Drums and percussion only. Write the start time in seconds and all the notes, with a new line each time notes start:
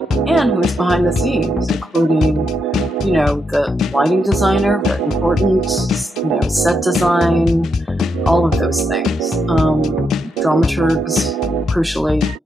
0.11 kick, closed hi-hat
0.37 closed hi-hat
0.63 snare, closed hi-hat
0.90 closed hi-hat
1.16 kick, closed hi-hat
1.42 closed hi-hat
1.69 snare, closed hi-hat
1.95 closed hi-hat
2.21 kick, closed hi-hat
2.48 closed hi-hat
2.74 snare, closed hi-hat
3.00 closed hi-hat
3.27 kick, closed hi-hat
3.53 closed hi-hat
3.79 snare, closed hi-hat
4.06 closed hi-hat
4.32 kick, closed hi-hat
4.58 closed hi-hat
4.85 snare, closed hi-hat
5.11 closed hi-hat
5.37 kick, closed hi-hat
5.63 closed hi-hat
5.89 snare, closed hi-hat
6.16 closed hi-hat
6.42 kick, closed hi-hat
6.68 closed hi-hat
6.95 snare, closed hi-hat
7.21 closed hi-hat
7.47 kick, closed hi-hat
7.63 snare
7.73 kick, closed hi-hat
8.00 snare, closed hi-hat
8.26 kick, closed hi-hat
8.52 kick, closed hi-hat
8.79 closed hi-hat
9.05 snare, closed hi-hat
9.32 closed hi-hat
9.58 kick, closed hi-hat
9.84 closed hi-hat
10.10 snare, closed hi-hat
10.37 closed hi-hat
10.63 kick, closed hi-hat
10.90 closed hi-hat
11.16 snare, closed hi-hat
11.42 closed hi-hat
11.68 kick, closed hi-hat
11.95 closed hi-hat
12.21 snare, closed hi-hat